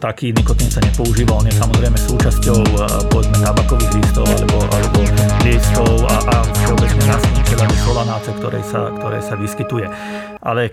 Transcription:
0.36 synth drone G#2 G#3, ambient pad G#3, kick, closed hi-hat, ride
0.48 detuned saw bass G#1, closed hi-hat
0.59 detuned saw bass G#1, ambient pad G#4, open hi-hat, ride
0.69 detuned saw bass G#1, ambient pad D#5, closed hi-hat
0.76 ambient pad D#6
0.82 kick, snare, closed hi-hat, ride
0.94 detuned saw bass G#1, closed hi-hat
1.05 detuned saw bass G#1, open hi-hat, ride
1.17 detuned saw bass G#1, snare, closed hi-hat
1.28 kick, closed hi-hat, ride
1.40 detuned saw bass G#2, closed hi-hat
1.51 detuned saw bass G#2, snare, open hi-hat, ride
1.63 detuned saw bass G#1, closed hi-hat
1.74 kick, snare, closed hi-hat, ride
1.85 detuned saw bass G#1, closed hi-hat
1.97 detuned saw bass G#1, open hi-hat, ride
2.08 detuned saw bass G#1, closed hi-hat
2.20 kick, closed hi-hat, ride
2.31 detuned saw bass G#1, closed hi-hat
2.43 detuned saw bass G#1, open hi-hat, ride
2.54 detuned saw bass G#1, closed hi-hat
2.65 kick, snare, closed hi-hat, ride
2.77 detuned saw bass G#1, closed hi-hat
2.88 detuned saw bass G#1, open hi-hat, ride
3.00 detuned saw bass G#1, closed hi-hat
3.11 kick, closed hi-hat, ride
3.23 detuned saw bass G#2, snare, closed hi-hat
3.34 detuned saw bass G#2, snare, open hi-hat, ride
3.46 detuned saw bass G#1, closed hi-hat
3.57 kick, snare, closed hi-hat, ride
3.69 detuned saw bass G#1, closed hi-hat
3.80 detuned saw bass G#1, snare, open hi-hat, ride
3.92 detuned saw bass G#1, closed hi-hat
4.03 acid bass G#2, kick, closed hi-hat, ride
4.14 detuned saw bass G#1, closed hi-hat
4.26 detuned saw bass G#1, acid bass G#3, open hi-hat, ride
4.37 detuned saw bass G#1, closed hi-hat
4.43 ambient pad C#6
4.49 kick, snare, closed hi-hat, ride
4.60 detuned saw bass G#1, acid bass G#2, closed hi-hat
4.72 detuned saw bass G#1, acid bass G#2, open hi-hat, ride
4.83 detuned saw bass G#1, acid bass B2, snare, closed hi-hat
4.94 acid bass G#3, kick, closed hi-hat, ride
5.06 detuned saw bass G#2, acid bass G#2, closed hi-hat
5.17 detuned saw bass G#2, acid bass B2, snare, open hi-hat, ride
5.29 detuned saw bass G#1, acid bass G#2, closed hi-hat
5.40 acid bass A2, kick, snare, closed hi-hat, ride
5.52 detuned saw bass G#1, acid bass G#2, closed hi-hat
5.63 detuned saw bass G#1, acid bass G#2, open hi-hat, ride
5.75 detuned saw bass G#1, acid bass B2, closed hi-hat
5.86 acid bass G#2, kick, closed hi-hat, ride
5.98 detuned saw bass G#1, closed hi-hat
6.09 detuned saw bass G#1, acid bass G#3, open hi-hat, ride
6.21 detuned saw bass G#1, closed hi-hat
6.32 kick, snare, closed hi-hat, ride
6.44 detuned saw bass G#1, acid bass G#2, closed hi-hat
6.55 detuned saw bass G#1, acid bass G#2, open hi-hat, ride
6.66 detuned saw bass G#1, acid bass B2, closed hi-hat
6.78 acid bass G#3, kick, closed hi-hat, ride
6.89 acid bass G#2, detuned saw bass G#2, snare, closed hi-hat
7.01 detuned saw bass G#2, acid bass C#3, snare, open hi-hat, ride
7.12 detuned saw bass G#1, acid bass G#2, closed hi-hat
7.24 acid bass G#2, kick, snare, closed hi-hat, ride
7.35 detuned saw bass G#1, acid bass C#3, closed hi-hat
7.46 detuned saw bass F#1, acid bass G#2, snare, open hi-hat, ride
7.58 detuned saw bass G#2, acid bass G#2, closed hi-hat
7.69 detuned saw bass G#1, acid bass G#2, ambient pad G#3, kick, crash
7.76 ambient pad G#4
7.83 ambient pad D#5
7.90 ambient pad D#6

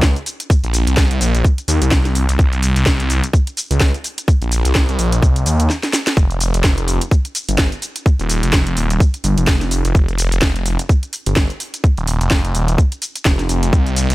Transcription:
Already playing: detuned saw bass C#2
0.02 kick, snare, shaker
0.16 closed hi-hat, shaker
0.26 open hi-hat, shaker
0.40 closed hi-hat, shaker
0.50 kick, shaker
0.64 detuned saw bass A#1, closed hi-hat, shaker
0.74 open hi-hat, shaker
0.87 detuned saw bass C2, closed hi-hat, shaker
0.97 kick, snare, shaker
1.11 detuned saw bass C2, closed hi-hat, shaker
1.21 detuned saw bass A#1, open hi-hat, shaker
1.35 closed hi-hat, shaker
1.44 kick, shaker
1.58 closed hi-hat, shaker
1.68 detuned saw bass D#2, open hi-hat, shaker
1.82 detuned saw bass C2, closed hi-hat, shaker
1.91 kick, snare, shaker
2.05 snare, closed hi-hat, shaker
2.15 open hi-hat, shaker
2.29 detuned saw bass C2, closed hi-hat, shaker
2.39 detuned saw bass C2, kick, shaker
2.53 closed hi-hat, shaker
2.63 open hi-hat, shaker
2.76 detuned saw bass C2, closed hi-hat, shaker
2.86 kick, snare, shaker
3.00 closed hi-hat, shaker
3.10 open hi-hat, shaker
3.24 closed hi-hat, shaker
3.33 kick, shaker
3.47 closed hi-hat, shaker
3.57 open hi-hat, shaker
3.71 detuned saw bass C#2, closed hi-hat, shaker
3.80 kick, snare, shaker
3.94 closed hi-hat, shaker
4.04 open hi-hat, shaker
4.18 closed hi-hat, shaker
4.28 kick, shaker
4.42 detuned saw bass A#1, closed hi-hat, shaker
4.52 open hi-hat, shaker
4.65 detuned saw bass C2, closed hi-hat, shaker
4.75 kick, snare, shaker
4.89 detuned saw bass C2, closed hi-hat, shaker
4.99 detuned saw bass A#1, open hi-hat, shaker
5.12 closed hi-hat, shaker
5.22 detuned saw bass C2, kick, shaker
5.36 closed hi-hat, shaker
5.46 detuned saw bass D#2, open hi-hat, shaker
5.60 closed hi-hat, shaker
5.70 snare, shaker
5.83 snare, closed hi-hat, shaker
5.93 snare, open hi-hat, shaker
6.07 snare, closed hi-hat, shaker
6.17 detuned saw bass F1, kick, shaker
6.31 closed hi-hat, shaker
6.41 open hi-hat, shaker
6.54 detuned saw bass F1, closed hi-hat, shaker
6.64 kick, snare, shaker
6.78 closed hi-hat, shaker
6.88 open hi-hat, shaker
7.01 closed hi-hat, shaker
7.11 kick, shaker
7.25 closed hi-hat, shaker
7.35 open hi-hat, shaker
7.49 detuned saw bass G1, closed hi-hat, shaker
7.58 kick, snare, shaker
7.72 closed hi-hat, shaker
7.82 open hi-hat, shaker
7.96 closed hi-hat, shaker
8.06 kick, shaker
8.19 detuned saw bass D#1, closed hi-hat, shaker
8.29 open hi-hat, shaker
8.43 detuned saw bass F1, closed hi-hat, shaker
8.53 kick, snare, shaker
8.67 detuned saw bass F1, closed hi-hat, shaker
8.77 detuned saw bass D#1, open hi-hat, shaker
8.90 closed hi-hat, shaker
9.00 kick, shaker
9.14 closed hi-hat, shaker
9.24 detuned saw bass G1, open hi-hat, shaker
9.38 detuned saw bass F1, closed hi-hat, shaker
9.47 kick, snare, shaker
9.61 snare, closed hi-hat, shaker
9.71 open hi-hat, shaker
9.85 detuned saw bass F1, closed hi-hat, shaker
9.95 detuned saw bass F1, kick, shaker
10.08 closed hi-hat, shaker
10.18 open hi-hat, shaker
10.32 detuned saw bass F1, closed hi-hat, shaker
10.42 kick, snare, shaker
10.56 closed hi-hat, shaker
10.66 open hi-hat, shaker
10.79 closed hi-hat, shaker
10.89 kick, shaker
11.03 closed hi-hat, shaker
11.13 open hi-hat, shaker
11.26 detuned saw bass G1, closed hi-hat, shaker
11.36 kick, snare, shaker
11.50 closed hi-hat, shaker
11.60 open hi-hat, shaker
11.74 closed hi-hat, shaker
11.84 kick, shaker
11.97 detuned saw bass D#1, closed hi-hat, shaker
12.07 open hi-hat, shaker
12.21 detuned saw bass F1, closed hi-hat, shaker
12.31 kick, snare, shaker
12.45 detuned saw bass F1, closed hi-hat, shaker
12.55 detuned saw bass D#1, open hi-hat, shaker
12.68 closed hi-hat, shaker
12.78 kick, shaker
12.92 closed hi-hat, shaker
13.02 open hi-hat, shaker
13.16 closed hi-hat, shaker
13.25 detuned saw bass F1, kick, snare, shaker
13.39 snare, closed hi-hat, shaker
13.49 detuned saw bass F1, open hi-hat, shaker
13.63 closed hi-hat, shaker
13.73 detuned saw bass C2, kick, shaker
13.86 closed hi-hat, shaker
13.96 open hi-hat, shaker
14.10 detuned saw bass C2, closed hi-hat, shaker

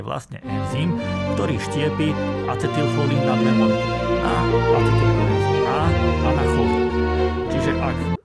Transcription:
0.45 double bass section G1, cello section G2, viola section C4, violin section G4
0.73 violin section A#4
0.89 viola section A#3
0.99 double bass section F#1, cello section F#2, viola section D4, violin section D5
1.28 violin section C5
1.54 double bass section G1, cello section G2, viola section D4, violin section G4 A#4
1.82 violin section A#4
2.09 violin section G4 C5
2.37 viola section G4, violin section A#4
2.63 double bass section A#1, cello section A#2, viola section F4, violin section D5 F5
2.91 violin section D5
3.05 viola section D4
3.16 double bass section A1, cello section A2, viola section F4, violin section C5 F5
3.44 violin section D#5
3.70 double bass section A#1, cello section A#2, viola section F4, violin section F5
3.98 violin section D5
4.24 violin section A#4 F5
4.49 violin section G4 D5, viola section A#4
4.76 double bass section A1, cello section A2, viola section F4, violin section A4
5.03 violin section C5
5.17 viola section D#4
5.28 double bass section G1, cello section G2, viola section G4, violin section A#4 G5
5.54 violin section D#5
5.81 cello section D#2, double bass section D#2, viola section F4, violin section G4 C5
6.10 violin section A#4
6.24 viola section D#4
6.36 violin section F#4 A#4, viola section F#4
6.63 violin section A4 A#4
6.90 cello section D#2, double bass section D#2, viola section F#4, violin section A#4
7.18 violin section C5
7.45 double bass section E1, cello section E2, viola section E4, violin section A#4 C5
7.90 viola section D4
8.03 double bass section F1, cello section F2, viola section C4, violin section A4

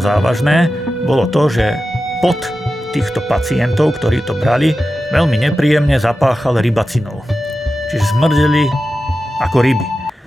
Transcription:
Already playing: lead electric guitar B4
0.15 analog synth bass G2
0.51 analog synth bass F#3
0.87 analog synth bass B3
1.23 analog synth bass F#3
1.58 analog synth bass D2, lead electric guitar F#5
1.94 analog synth bass C3
2.29 analog synth bass F#3, lead electric guitar A4
2.65 analog synth bass C3
3.00 analog synth bass A2, lead electric guitar B4
3.37 analog synth bass D2
3.72 analog synth bass A2
4.08 analog synth bass F#2
4.43 analog synth bass D3, lead electric guitar C5
4.79 analog synth bass F#2, lead electric guitar D5
5.15 analog synth bass F#2
5.51 analog synth bass F#3
5.87 analog synth bass D2
6.23 analog synth bass C3
6.58 analog synth bass F#3
6.94 analog synth bass C3
7.30 analog synth bass A2, lead electric guitar D5
7.66 analog synth bass D2
8.01 analog synth bass A2, lead electric guitar B5
8.37 analog synth bass F#2
8.72 analog synth bass D3, lead electric guitar A5
9.08 analog synth bass F#2
9.44 analog synth bass F#2
9.79 analog synth bass F#3

